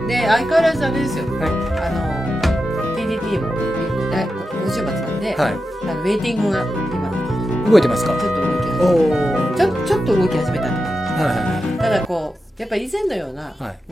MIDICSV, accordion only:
0, 0, Header, 1, 2, 480
1, 0, Start_track
1, 0, Tempo, 375235
1, 1641, Time_signature, 7, 3, 24, 8
1, 15416, End_track
2, 0, Start_track
2, 0, Title_t, "Accordion"
2, 0, Program_c, 0, 21
2, 248, Note_on_c, 0, 72, 100
2, 452, Note_off_c, 0, 72, 0
2, 473, Note_on_c, 0, 71, 91
2, 720, Note_off_c, 0, 71, 0
2, 743, Note_on_c, 0, 69, 79
2, 841, Note_off_c, 0, 69, 0
2, 967, Note_on_c, 0, 71, 78
2, 1657, Note_on_c, 0, 72, 87
2, 1666, Note_off_c, 0, 71, 0
2, 1788, Note_off_c, 0, 72, 0
2, 1807, Note_on_c, 0, 75, 91
2, 2162, Note_off_c, 0, 75, 0
2, 2168, Note_on_c, 0, 76, 82
2, 2418, Note_on_c, 0, 78, 88
2, 2430, Note_off_c, 0, 76, 0
2, 2609, Note_on_c, 0, 79, 91
2, 2621, Note_off_c, 0, 78, 0
2, 2851, Note_off_c, 0, 79, 0
2, 2859, Note_on_c, 0, 78, 82
2, 3078, Note_on_c, 0, 76, 88
2, 3093, Note_off_c, 0, 78, 0
2, 3293, Note_on_c, 0, 72, 95
2, 3312, Note_off_c, 0, 76, 0
2, 3547, Note_on_c, 0, 75, 109
2, 3583, Note_off_c, 0, 72, 0
2, 3773, Note_off_c, 0, 75, 0
2, 3783, Note_on_c, 0, 72, 89
2, 4055, Note_on_c, 0, 71, 83
2, 4076, Note_off_c, 0, 72, 0
2, 4282, Note_on_c, 0, 72, 78
2, 4299, Note_off_c, 0, 71, 0
2, 4369, Note_on_c, 0, 75, 67
2, 4379, Note_off_c, 0, 72, 0
2, 4473, Note_on_c, 0, 72, 98
2, 4476, Note_off_c, 0, 75, 0
2, 4945, Note_off_c, 0, 72, 0
2, 4971, Note_on_c, 0, 72, 99
2, 5253, Note_on_c, 0, 69, 97
2, 5259, Note_off_c, 0, 72, 0
2, 5430, Note_off_c, 0, 69, 0
2, 5436, Note_on_c, 0, 72, 61
2, 5478, Note_on_c, 0, 71, 84
2, 5488, Note_off_c, 0, 72, 0
2, 5670, Note_off_c, 0, 71, 0
2, 5671, Note_on_c, 0, 75, 59
2, 5747, Note_off_c, 0, 75, 0
2, 5754, Note_on_c, 0, 72, 93
2, 5970, Note_on_c, 0, 75, 96
2, 5986, Note_off_c, 0, 72, 0
2, 6232, Note_off_c, 0, 75, 0
2, 6245, Note_on_c, 0, 76, 80
2, 6461, Note_off_c, 0, 76, 0
2, 6464, Note_on_c, 0, 72, 74
2, 6680, Note_off_c, 0, 72, 0
2, 6680, Note_on_c, 0, 71, 69
2, 6789, Note_off_c, 0, 71, 0
2, 6800, Note_on_c, 0, 72, 76
2, 6907, Note_off_c, 0, 72, 0
2, 6908, Note_on_c, 0, 71, 64
2, 6997, Note_on_c, 0, 72, 87
2, 7006, Note_off_c, 0, 71, 0
2, 7083, Note_on_c, 0, 71, 69
2, 7095, Note_off_c, 0, 72, 0
2, 7180, Note_on_c, 0, 72, 62
2, 7194, Note_off_c, 0, 71, 0
2, 7307, Note_off_c, 0, 72, 0
2, 7309, Note_on_c, 0, 71, 62
2, 7423, Note_on_c, 0, 72, 75
2, 7429, Note_off_c, 0, 71, 0
2, 7515, Note_on_c, 0, 71, 87
2, 7525, Note_off_c, 0, 72, 0
2, 7872, Note_off_c, 0, 71, 0
2, 8345, Note_on_c, 0, 75, 106
2, 8536, Note_on_c, 0, 72, 61
2, 8554, Note_off_c, 0, 75, 0
2, 8609, Note_off_c, 0, 72, 0
2, 8622, Note_on_c, 0, 71, 106
2, 8850, Note_off_c, 0, 71, 0
2, 8852, Note_on_c, 0, 69, 80
2, 9099, Note_off_c, 0, 69, 0
2, 9099, Note_on_c, 0, 71, 88
2, 9312, Note_on_c, 0, 69, 80
2, 9337, Note_off_c, 0, 71, 0
2, 9550, Note_off_c, 0, 69, 0
2, 9569, Note_on_c, 0, 69, 73
2, 9776, Note_on_c, 0, 71, 82
2, 9803, Note_off_c, 0, 69, 0
2, 9965, Note_on_c, 0, 75, 106
2, 10016, Note_off_c, 0, 71, 0
2, 11409, Note_off_c, 0, 75, 0
2, 11666, Note_on_c, 0, 78, 127
2, 11948, Note_on_c, 0, 75, 119
2, 11969, Note_off_c, 0, 78, 0
2, 12170, Note_on_c, 0, 71, 89
2, 12199, Note_off_c, 0, 75, 0
2, 12442, Note_off_c, 0, 71, 0
2, 12454, Note_on_c, 0, 72, 96
2, 12660, Note_on_c, 0, 71, 86
2, 12701, Note_off_c, 0, 72, 0
2, 12884, Note_off_c, 0, 71, 0
2, 12904, Note_on_c, 0, 71, 69
2, 13134, Note_off_c, 0, 71, 0
2, 13138, Note_on_c, 0, 75, 75
2, 13361, Note_off_c, 0, 75, 0
2, 13364, Note_on_c, 0, 78, 102
2, 13475, Note_off_c, 0, 78, 0
2, 13511, Note_on_c, 0, 76, 82
2, 13586, Note_on_c, 0, 78, 126
2, 13608, Note_off_c, 0, 76, 0
2, 14810, Note_off_c, 0, 78, 0
2, 15080, Note_on_c, 0, 76, 116
2, 15366, Note_off_c, 0, 76, 0
2, 15366, Note_on_c, 0, 72, 101
2, 15416, Note_off_c, 0, 72, 0
2, 15416, End_track
0, 0, End_of_file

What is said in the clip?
で相変わらずあれですよ。はい。あの TDT も今週末なんで、はい。あのウェイティングが今動いてますか？ちょっと動き始めちょちょっと動き始めたって感じですね、はいはいはい。ただこうやっぱ以前のような、はい。